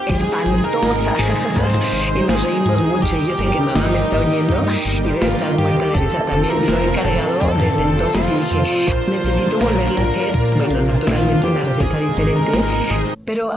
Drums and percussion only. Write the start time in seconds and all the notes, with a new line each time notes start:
0.09 kick, closed hi-hat, crash
0.28 closed hi-hat
0.46 closed hi-hat
0.64 closed hi-hat
0.83 snare, closed hi-hat
1.01 closed hi-hat
1.19 closed hi-hat, mid tom
1.37 closed hi-hat
1.56 kick, closed hi-hat
1.74 closed hi-hat, mid tom
1.93 closed hi-hat
2.11 closed hi-hat
2.29 snare, closed hi-hat
2.48 closed hi-hat
2.66 closed hi-hat
2.84 closed hi-hat
3.02 kick, closed hi-hat
3.21 closed hi-hat
3.39 closed hi-hat
3.57 closed hi-hat
3.76 snare, closed hi-hat
3.94 closed hi-hat
4.12 closed hi-hat, mid tom
4.30 closed hi-hat
4.49 kick, closed hi-hat
4.67 snare, closed hi-hat
4.85 closed hi-hat
5.03 closed hi-hat
5.22 snare, closed hi-hat, mid tom
5.40 closed hi-hat
5.58 closed hi-hat
5.77 closed hi-hat
5.95 kick, closed hi-hat
6.13 closed hi-hat
6.31 closed hi-hat
6.50 closed hi-hat
6.68 snare, closed hi-hat
6.87 closed hi-hat
7.05 closed hi-hat, mid tom
7.23 closed hi-hat
7.41 kick, closed hi-hat
7.60 closed hi-hat, mid tom
7.78 closed hi-hat
7.96 closed hi-hat
8.15 snare, closed hi-hat
8.33 closed hi-hat
8.51 closed hi-hat
8.69 closed hi-hat
8.88 kick, closed hi-hat
9.06 closed hi-hat
9.24 closed hi-hat
9.43 closed hi-hat
9.61 snare, closed hi-hat
9.79 closed hi-hat
9.97 closed hi-hat, mid tom
10.16 closed hi-hat
10.34 kick, closed hi-hat
10.52 snare, closed hi-hat
10.70 closed hi-hat
10.89 closed hi-hat
11.07 snare, closed hi-hat, mid tom
11.25 closed hi-hat
11.44 closed hi-hat
11.62 closed hi-hat
11.80 kick, closed hi-hat
11.98 closed hi-hat
12.17 closed hi-hat
12.35 closed hi-hat
12.54 snare, closed hi-hat
12.72 closed hi-hat
12.90 closed hi-hat, mid tom
13.09 closed hi-hat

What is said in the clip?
espantosa y nos reímos mucho y yo sé que mamá me está oyendo y debe estar muerta de risa también. Lo he cargado desde entonces y dije, necesito volverla a hacer, bueno, naturalmente una receta diferente, pero